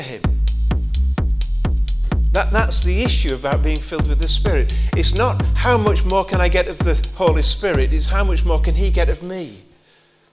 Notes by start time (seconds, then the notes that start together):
0.24 A1, kick
0.48 open hi-hat
0.71 kick
0.94 C2, open hi-hat
1.18 E1, kick
1.41 open hi-hat
1.65 kick
1.88 open hi-hat
2.12 A1, kick
2.35 open hi-hat
2.59 kick
2.82 C2, open hi-hat
3.05 kick
3.29 open hi-hat
3.52 kick
3.76 open hi-hat
3.99 G1, kick
4.22 open hi-hat
4.46 kick
4.69 A1, open hi-hat
4.93 G2, kick
5.16 open hi-hat
5.40 kick
5.63 open hi-hat
5.87 kick
6.10 open hi-hat
6.34 kick
6.57 open hi-hat
6.80 kick
7.04 open hi-hat
7.27 kick
7.51 open hi-hat
7.74 A1, kick